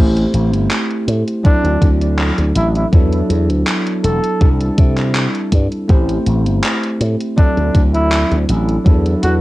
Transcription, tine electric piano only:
Already playing: A3 C4 E4 G4
0.00 C5
1.43 F#3 C4 D4 E4 A4
2.92 F#3 B3 D4 E4 A4
4.40 G3 C4 D4 E4 A4
5.88 A3 C4 E4 G4 C5
7.36 F#3 C4 D4 E4 A4
8.84 F#3 B3 D4 E4 A4

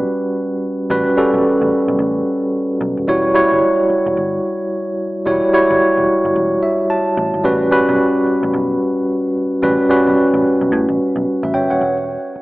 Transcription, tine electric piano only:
Already playing: G3 C#4 F#4 B4
0.90 G3 C#4 F#4 B4
1.17 G3 C#4 F#4 A4
3.08 G3 E4 F#4 C#5
3.34 G3 E4 F#4 C#5
5.26 G3 E4 F#4 C#5
5.53 G3 E4 F#4 C#5
6.63 E5
6.90 A5
7.44 G3 C#4 F#4 B4
7.71 G3 C#4 F#4 B4
9.62 G3 C#4 F#4 B4
9.89 G3 C#4 F#4 B4
11.43 B4 E5
11.54 C#5 G5
11.70 C#5 F#5

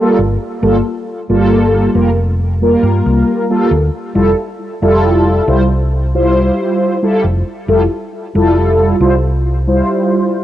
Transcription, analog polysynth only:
Already playing: G3 A#3 F4 A4
0.62 G3 A#3 F4 A4
1.29 G3 A#3 F4 A4
1.94 G3 A#3 F4 A#4
2.61 G3 A#3 F4 A#4
3.49 G3 A#3 F4 A4
4.15 G3 E4 F4 A4
4.82 G3 E4 F4 A4
5.47 G3 E4 F4 C5
6.14 G3 E4 F4 C5
7.02 G3 E4 F4 A4
7.68 G3 E4 F4 A4
8.34 G3 E4 F4 A4
9.00 G3 E4 F4 C5
9.67 G3 E4 F4 C5

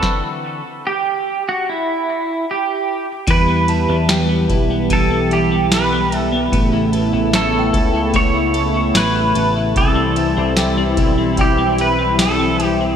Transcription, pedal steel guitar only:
Already playing: A4
0.87 G4
1.49 F#4
1.69 E4
2.51 G4
3.31 B4
4.93 A4
5.33 G4
5.74 B4
6.17 A4
7.35 A4
8.16 C#5
8.97 B4
9.77 A4
11.41 G4
11.81 B4
12.22 A4
12.65 G4

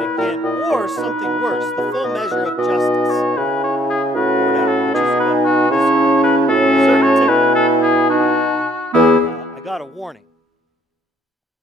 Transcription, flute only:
0.17 G5
0.43 G5
0.69 G5
0.96 F#5
1.23 F#5
1.50 F#5
1.77 F#5
2.03 F#5
2.31 F#5
2.58 G#5
3.36 G#5
4.16 F#5
4.94 F#5
5.32 G#5
5.72 A5
6.49 A5
7.29 G#5
8.10 A5
8.95 G#4

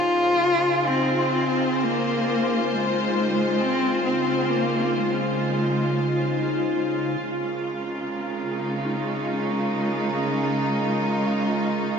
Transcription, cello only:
Already playing: F4
0.87 C4
1.83 A#3
2.71 G#3
3.60 C4
4.05 C4
4.50 A#3
4.97 G#3
7.27 C4
9.94 C#4
10.85 F4

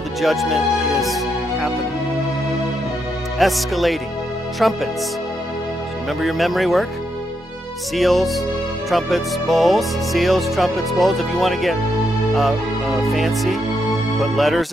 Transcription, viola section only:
Already playing: A4
0.11 B4
0.56 G#4
1.02 F#4
1.48 D#4
1.94 E4
2.88 F#4
3.88 G#4
8.36 E4 G#4
9.29 E4 G#4
10.25 E4 G#4
11.19 E4 G#4
11.66 C#4 E4
12.13 C#4 E4
13.07 C#4 E4
14.02 C#4 E4

